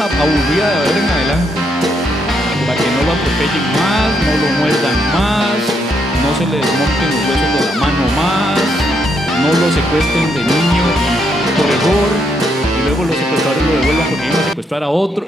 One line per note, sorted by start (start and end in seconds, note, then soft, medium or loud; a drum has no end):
0.00 1.30 G5 loud
0.10 0.35 F#2 loud
0.10 0.35 F#3 medium
0.10 0.35 C#4 loud
0.10 0.36 F#4 loud
0.10 kick loud
0.35 0.82 G1 medium
0.35 0.83 G2 medium
0.35 0.84 D3 loud
0.35 0.83 G3 medium
0.35 kick medium
0.35 open hi-hat medium
0.84 1.07 F2 medium
0.84 1.07 F3 medium
0.84 1.08 C4 medium
0.84 1.08 F4 loud
0.84 snare loud
0.84 open hi-hat medium
1.07 1.32 D2 medium
1.07 1.31 D3 medium
1.07 1.32 A3 medium
1.07 1.32 D4 medium
1.07 kick loud
1.32 1.56 G1 medium
1.32 1.52 G2 medium
1.32 1.52 D3 medium
1.32 kick medium
1.32 open hi-hat medium
1.56 2.02 F2 medium
1.56 2.04 F3 medium
1.56 2.04 C4 loud
1.56 2.05 F4 loud
1.81 snare loud
1.81 open hi-hat medium
2.04 2.28 G1 loud
2.04 2.28 G2 medium
2.04 2.27 D3 loud
2.04 2.28 G3 medium
2.04 kick medium
2.28 2.52 A#1 medium
2.28 2.52 A#2 medium
2.28 2.53 F3 loud
2.28 2.53 A#3 loud
2.28 2.52 A#5 medium
2.28 2.53 D6 loud
2.28 kick medium
2.28 open hi-hat medium
2.52 2.76 G1 medium
2.52 2.72 G2 medium
2.52 2.72 D3 medium
2.52 2.76 A#5 medium
2.52 2.77 D6 medium
2.75 3.01 D2 medium
2.75 2.99 D3 medium
2.75 3.00 A3 loud
2.75 3.01 D4 medium
2.75 3.00 A#5 medium
2.75 3.02 D6 medium
2.75 snare loud
2.75 open hi-hat medium
3.00 3.24 G1 medium
3.00 3.24 G2 medium
3.00 3.24 D3 medium
3.00 3.24 G3 medium
3.00 3.25 F5 medium
3.00 kick loud
3.04 3.26 A5 medium
3.24 3.49 A#1 medium
3.24 3.48 A#2 medium
3.24 3.49 F3 medium
3.24 3.49 A#3 medium
3.24 3.49 F5 medium
3.24 kick loud
3.24 open hi-hat medium
3.28 3.51 A5 medium
3.49 3.73 G1 medium
3.49 3.73 G2 medium
3.49 3.73 D3 loud
3.49 3.73 G3 loud
3.49 3.73 F5 medium
3.53 3.75 A5 medium
3.73 3.97 C2 medium
3.73 3.97 C3 medium
3.73 3.97 G3 medium
3.73 3.98 C4 loud
3.73 5.16 G5 loud
3.73 snare loud
3.73 open hi-hat medium
3.97 4.21 G1 medium
3.97 4.21 G2 medium
3.97 4.20 D3 loud
3.97 4.20 G3 medium
3.97 kick loud
4.20 4.67 C2 medium
4.20 4.69 C3 medium
4.20 4.68 G3 medium
4.20 4.68 C4 loud
4.20 kick medium
4.20 open hi-hat soft
4.68 4.93 A#2 medium
4.68 4.92 A#3 medium
4.68 4.93 F4 loud
4.68 4.93 A#4 loud
4.68 snare loud
4.68 open hi-hat medium
4.92 5.17 G2 medium
4.92 5.16 G3 medium
4.92 5.17 D4 medium
4.92 5.17 G4 medium
4.92 kick loud
5.17 5.41 C2 medium
5.17 5.37 C3 medium
5.17 5.37 G3 medium
5.17 kick medium
5.17 open hi-hat medium
5.40 5.87 A#2 medium
5.40 5.89 A#3 medium
5.40 5.89 F4 loud
5.40 5.90 A#4 loud
5.67 snare loud
5.67 open hi-hat medium
5.89 6.13 C2 loud
5.89 6.12 C3 medium
5.89 6.13 G3 loud
5.89 6.13 C4 medium
5.89 kick loud
6.13 6.37 D#2 medium
6.13 6.37 D#3 loud
6.13 6.37 A#3 loud
6.13 6.38 D#4 medium
6.13 kick medium
6.13 open hi-hat medium
6.37 6.61 C2 medium
6.37 6.57 C3 medium
6.37 6.58 G3 medium
6.62 6.85 G2 loud
6.62 6.86 G3 medium
6.62 6.86 D4 loud
6.62 6.86 G4 loud
6.62 6.75 A#5 loud
6.62 snare loud
6.62 open hi-hat medium
6.75 6.87 G5 medium
6.86 7.32 C2 medium
6.86 7.34 C3 medium
6.86 7.33 G3 medium
6.86 7.35 C4 medium
6.86 6.99 A#5 loud
6.86 kick loud
7.00 7.11 G5 medium
7.11 7.23 A#5 medium
7.11 open hi-hat medium
7.24 7.35 G5 medium
7.35 7.57 G2 medium
7.35 7.58 G3 medium
7.35 7.59 D4 loud
7.35 7.59 G4 loud
7.35 7.82 G5 loud
7.35 kick loud
7.58 muted picked electric bass stroke soft
7.58 muted overdriven electric guitar stroke medium
7.58 snare loud
7.58 open hi-hat medium
7.83 8.06 F#2 loud
7.83 8.06 F#3 loud
7.83 8.06 C#4 loud
7.83 8.06 F#4 loud
7.83 kick loud
8.07 8.52 G1 medium
8.07 8.55 G2 medium
8.07 8.55 D3 loud
8.07 8.55 G3 loud
8.07 kick medium
8.07 open hi-hat medium
8.55 8.77 F2 medium
8.55 8.78 F3 loud
8.55 8.78 C4 loud
8.55 8.78 F4 medium
8.55 8.68 A#5 loud
8.55 snare loud
8.55 open hi-hat medium
8.69 8.80 G5 medium
8.78 9.02 D2 loud
8.78 9.02 D3 medium
8.78 9.02 A3 loud
8.78 9.02 D4 medium
8.78 8.91 A#5 loud
8.78 kick loud
8.92 9.05 G5 medium
9.04 9.26 G1 medium
9.04 9.23 G2 medium
9.04 9.23 D3 medium
9.04 9.16 A#5 medium
9.04 kick medium
9.04 open hi-hat medium
9.17 9.28 G5 loud
9.27 9.72 F2 loud
9.27 9.75 F3 loud
9.27 9.75 C4 loud
9.27 9.75 F4 loud
9.27 9.74 F5 loud
9.52 snare loud
9.52 open hi-hat medium
9.76 9.98 G1 loud
9.76 9.99 G2 medium
9.76 9.99 D3 loud
9.76 10.00 G3 loud
9.76 kick loud
9.99 10.22 A#1 loud
9.99 10.23 A#2 medium
9.99 10.23 F3 loud
9.99 10.23 A#3 loud
9.99 10.23 D6 loud
9.99 kick medium
9.99 open hi-hat medium
10.22 10.45 G1 medium
10.22 10.43 G2 soft
10.22 10.43 D3 medium
10.22 10.35 A#5 loud
10.36 10.49 F5 medium
10.46 10.69 D2 loud
10.46 10.71 D3 medium
10.46 10.72 A3 loud
10.46 10.72 D4 medium
10.46 10.60 G5 medium
10.46 snare loud
10.46 open hi-hat medium
10.60 10.71 F5 loud
10.71 10.94 G1 loud
10.71 10.95 G2 medium
10.71 10.95 D3 medium
10.71 10.95 G3 medium
10.71 10.83 A#4 loud
10.71 kick loud
10.84 10.95 D5 medium
10.96 11.18 A#1 medium
10.96 11.19 A#2 medium
10.96 11.19 F3 medium
10.96 11.19 A#3 medium
10.96 11.07 A#4 medium
10.96 kick loud
10.96 open hi-hat medium
11.07 11.19 F4 medium
11.18 11.41 G1 loud
11.18 11.42 G2 medium
11.18 11.43 D3 medium
11.18 11.42 G3 loud
11.18 11.31 G4 medium
11.32 11.43 F4 medium
11.42 11.65 C2 medium
11.42 11.66 C3 loud
11.42 11.66 G3 medium
11.42 11.67 C4 loud
11.42 snare medium
11.56 11.65 D4 medium
11.56 snare medium
11.66 11.89 G1 medium
11.66 11.90 G2 medium
11.66 11.90 D3 loud
11.66 11.91 G3 loud
11.66 11.90 D4 loud
11.66 snare medium
11.81 snare medium
11.91 12.36 D2 medium
11.91 12.39 D3 loud
11.91 12.39 A3 loud
11.91 12.39 D4 medium
11.91 kick loud
11.91 open hi-hat medium
12.39 12.62 C3 loud
12.39 12.63 C4 medium
12.39 12.63 G4 medium
12.39 12.63 C5 loud
12.39 snare loud
12.39 open hi-hat medium
12.63 12.86 A2 loud
12.63 12.86 A3 medium
12.63 12.87 E4 medium
12.63 12.87 A4 medium
12.63 kick loud
12.86 13.10 D2 medium
12.86 13.06 D3 medium
12.86 13.06 A3 medium
12.86 kick medium
12.86 open hi-hat medium
13.10 13.55 C3 medium
13.10 13.59 C4 medium
13.10 13.59 G4 loud
13.10 13.59 C5 loud
13.36 snare loud
13.36 open hi-hat medium
13.59 13.82 D2 loud
13.59 13.82 D3 medium
13.59 13.83 A3 medium
13.59 13.83 D4 loud
13.59 kick loud
13.83 14.06 D#2 medium
13.83 14.06 D#3 medium
13.83 14.07 A#3 loud
13.83 14.07 D#4 loud
13.83 14.06 D6 loud
13.83 kick loud
13.83 open hi-hat medium
14.06 14.29 C2 medium
14.06 14.26 C3 medium
14.06 14.26 G3 medium
14.06 14.19 A#5 medium
14.19 14.30 G5 medium
14.31 14.53 G2 loud
14.31 14.53 G3 medium
14.31 14.53 D4 medium
14.31 14.53 G4 loud
14.31 14.43 G5 medium
14.31 snare loud
14.31 open hi-hat medium
14.45 14.53 G5 loud